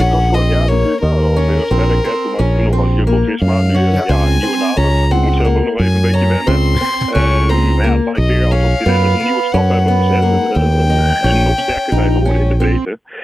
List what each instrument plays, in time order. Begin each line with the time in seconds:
0.00 fingered electric bass A#1, twelve-string acoustic guitar C#4, violin F#5
0.34 twelve-string acoustic guitar C4, violin D#5
0.68 twelve-string acoustic guitar A#3, violin C#5
1.02 fingered electric bass D#2, violin A#4
1.36 twelve-string acoustic guitar C#4
1.71 fingered electric bass A#1, twelve-string acoustic guitar C4
2.05 twelve-string acoustic guitar C4
2.39 fingered electric bass A#1, twelve-string acoustic guitar C#4
2.73 twelve-string acoustic guitar C4
3.07 twelve-string acoustic guitar A#3
3.42 fingered electric bass F#2, violin F5
3.75 twelve-string acoustic guitar C#4, violin F#5
4.09 fingered electric bass C#2, twelve-string acoustic guitar C4, violin G#5
4.43 twelve-string acoustic guitar C4
4.77 fingered electric bass C#2, twelve-string acoustic guitar C#4, violin A#5
5.11 twelve-string acoustic guitar C4, violin F#5
5.45 twelve-string acoustic guitar A#3
5.79 fingered electric bass F#2, violin G#5
6.13 twelve-string acoustic guitar C#4, violin A#5
6.47 fingered electric bass C#2, twelve-string acoustic guitar C4, violin C6
6.81 twelve-string acoustic guitar C4
7.15 fingered electric bass C#2, twelve-string acoustic guitar C#4, violin C#6
7.50 twelve-string acoustic guitar C4, violin A#5
7.84 twelve-string acoustic guitar A#3
8.18 fingered electric bass B1, violin D#5
8.51 twelve-string acoustic guitar C#4, violin F5
8.86 fingered electric bass F#2, twelve-string acoustic guitar B3
9.20 twelve-string acoustic guitar B3
9.52 fingered electric bass F#2, twelve-string acoustic guitar C#4, violin F#5
9.88 twelve-string acoustic guitar B3
10.22 twelve-string acoustic guitar A#3
10.55 fingered electric bass D#2, violin G5
10.90 twelve-string acoustic guitar D#4
11.24 fingered electric bass A#1, twelve-string acoustic guitar C#4
11.58 twelve-string acoustic guitar C#4
11.92 fingered electric bass A#1, twelve-string acoustic guitar D#4
12.25 twelve-string acoustic guitar C#4
12.60 twelve-string acoustic guitar C4